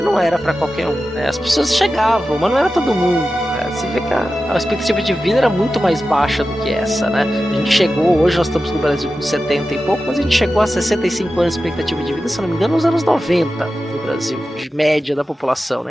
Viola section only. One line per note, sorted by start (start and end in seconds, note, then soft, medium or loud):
0.00 0.39 A3 soft
0.00 0.40 B4 soft
0.40 1.33 A3 soft
0.40 1.35 A4 soft
1.37 2.32 B3 soft
1.37 2.31 A4 soft
2.33 2.79 B3 soft
2.33 4.24 B4 soft
2.80 3.27 A3 soft
3.28 4.22 A3 soft
4.24 5.20 B3 soft
4.24 5.21 G#4 soft
5.22 5.71 B3 soft
5.22 6.19 G#4 soft
5.72 6.21 G#3 soft
6.20 7.18 A3 soft
6.20 7.17 A4 soft
7.19 7.67 C#4 soft
7.19 8.13 A4 soft
7.65 8.14 B3 soft
8.14 10.16 A3 medium
8.14 8.66 A4 soft
8.67 9.21 G#4 soft
9.20 11.19 F#4 soft
10.20 11.21 A3 soft
11.23 12.33 B3 soft
11.23 11.78 E4 soft
11.78 12.34 F#4 soft
12.34 14.63 C#4 soft
12.34 14.63 E4 soft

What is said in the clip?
não era para qualquer um. Né? As pessoas chegavam, mas não era todo mundo. Né? Você vê que a, a, expectativa de vida era muito mais baixa do que essa, né? A gente chegou, hoje nós estamos no Brasil com 70 e pouco, mas a gente chegou a 65 anos de expectativa de vida, se não me engano, nos anos 90 no Brasil, de média da população, né?